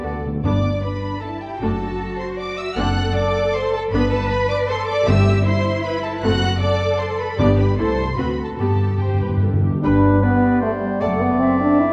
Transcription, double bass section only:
0.03 D2
0.44 G1
1.61 F#1
2.77 F#1
3.92 G1
5.07 G1
6.22 F#1
7.39 G1
7.78 C2
8.19 D2
8.59 G2
9.83 G1
11.01 F#1

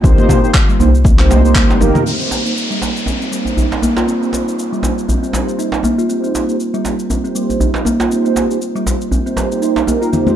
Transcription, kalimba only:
0.04 C4
0.18 C4
0.69 G3
1.05 C4
1.19 C4
1.30 G3
1.55 A#3
1.81 D#4
1.95 D#4
2.06 C4
2.20 C4
2.71 G3
3.07 C4
3.21 C4
3.32 G3
3.57 D#4
3.82 A#3
3.97 F4
4.07 C4
4.22 C4
4.72 G3
5.08 C4
5.23 C4
5.34 G3
5.59 D#4
5.84 A#3
5.98 F4
6.09 C4
6.24 C4
6.74 G3
7.10 C4
7.24 C4
7.35 G3
7.60 D#4
7.86 A#3
8.00 F4
8.11 C4
8.25 C4
8.75 G3
9.12 C4
9.26 C4
9.37 G3
9.62 D#4
9.87 A#3
10.02 F4
10.13 C4
10.27 C4

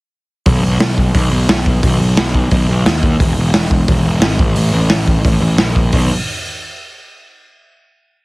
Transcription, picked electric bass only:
0.47 B1
0.63 B1
0.80 B1
1.15 B1
1.31 B1
1.49 B1
1.83 B1
2.00 B1
2.17 B1
2.51 B1
2.69 B1
2.86 D#2
3.20 E1
3.37 E1
3.53 E1
3.88 E1
4.05 E1
4.22 G#1
4.39 A1
4.57 A1
4.73 A1
4.90 A1
5.25 A1
5.41 A1
5.59 A#1
5.93 B1

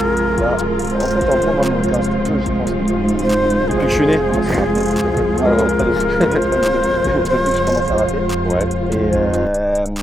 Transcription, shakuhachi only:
Already playing: A#4
0.90 C5
3.23 C5
3.68 G#4
4.56 G#4
5.45 A#4
6.36 C5
7.27 C5

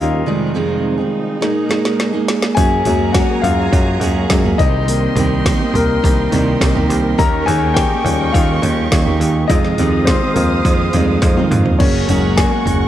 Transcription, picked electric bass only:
Already playing: D#2
2.57 F#2
2.86 F#2
3.44 F#2
3.73 F#2
4.00 F#2
4.30 F#2
4.59 C2
5.16 C2
5.74 C2
6.04 C2
6.32 C2
6.61 C2
6.90 C2
7.19 D#2
7.47 D#2
8.05 D#2
8.35 D#2
8.62 D#2
8.92 D#2
9.20 D#2
9.50 F2
9.79 F2
10.36 F2
10.65 F2
10.94 F2
11.22 F2
11.51 F2
11.80 F#1
12.08 F#1
12.66 F#1

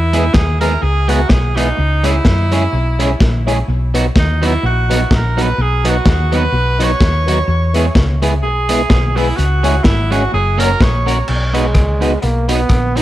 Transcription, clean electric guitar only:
0.13 G#3 B3 E4 G#4
0.61 G#3 B3 E4 G#4
1.08 G#3 B3 E4 G#4
1.30 muted clean electric guitar stroke
1.56 G#3 B3 E4 G#4
2.04 G#3 C#4 E4 G#4
2.52 G#3 C#4 E4 G#4
2.99 G#3 C#4 E4 G#4
3.47 G#3 C#4 E4 G#4
3.94 F#3 B3 D#4 F#4
4.42 F#3 B3 D#4 F#4
4.90 F#3 B3 D#4 F#4
5.11 muted clean electric guitar stroke
5.37 F#3 B3 D#4 F#4
5.84 F#3 B3 D#4 F#4
6.32 F#3 B3 D#4 F#4
6.80 F#3 B3 D#4 F#4
7.28 F#3 B3 D#4 F#4
7.75 G#3 B3 E4 G#4
8.22 G#3 B3 E4 G#4
8.69 G#3 B3 E4 G#4
8.89 muted clean electric guitar stroke
9.16 G#3 B3 E4 G#4
9.63 G#3 C#4 E4 G#4
10.11 G#3 C#4 E4 G#4
10.58 A#3 C#4 F#4 A#4
11.06 A#3 C#4 F#4 A#4
11.53 B3 D#4 F#4 B4
12.01 B3 D#4 F#4 B4
12.49 B3 D#4 F#4 B4
12.96 B3 D#4 F#4 B4

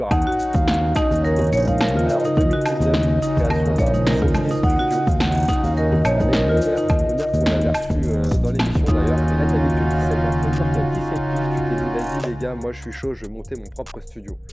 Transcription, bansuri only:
0.11 F#5
0.55 F5
0.96 D#5
1.24 C#5
1.67 F5
2.08 D#5
4.64 F#5
5.08 F5
5.21 F#5
5.60 F5 F#5
5.77 D#5

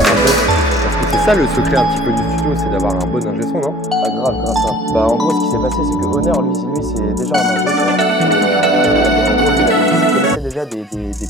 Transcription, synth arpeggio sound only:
0.06 G#4
0.16 D4
0.27 G#4
0.38 E4
7.34 A3
7.45 A3
7.56 A4
7.66 C#4
7.77 A4
7.88 D4
7.99 A4
8.09 A3
8.20 E3
8.31 A4
8.41 G#3
8.52 A4
8.63 A4
8.74 D4
8.84 A4
8.95 E4
9.06 A3
9.16 A3
9.27 A4
9.38 C#4
9.49 A4
9.59 D4
9.70 A4
9.81 A3
9.91 E3
10.02 A4
10.13 G#3
10.24 A4

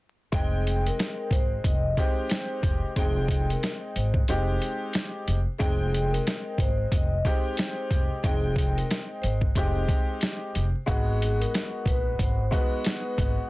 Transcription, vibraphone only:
0.32 G#4
0.87 A#4
1.32 C5
1.64 D#5
1.97 C5
2.97 G#4
3.51 A#4
3.96 C5
5.59 G#4
6.11 A#4
6.59 C5
6.95 D#5
7.27 C5
8.23 G#4
8.75 A#4
9.22 C5
10.89 G#4
11.39 A#4
11.86 B4
12.20 C5
12.52 B4

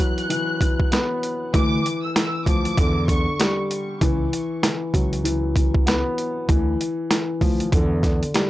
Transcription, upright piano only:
Already playing: E3
0.00 F#3
0.30 E3
0.62 E3
0.92 B3
1.54 E3
2.16 E3
2.47 F3
2.78 D3
3.08 D3
3.39 G3
4.02 E3
4.63 E3
4.93 F#3
5.24 E3
5.56 E3
5.86 B3
6.49 E3
7.11 E3
7.41 F3
7.73 D3
8.03 D3
8.34 G3

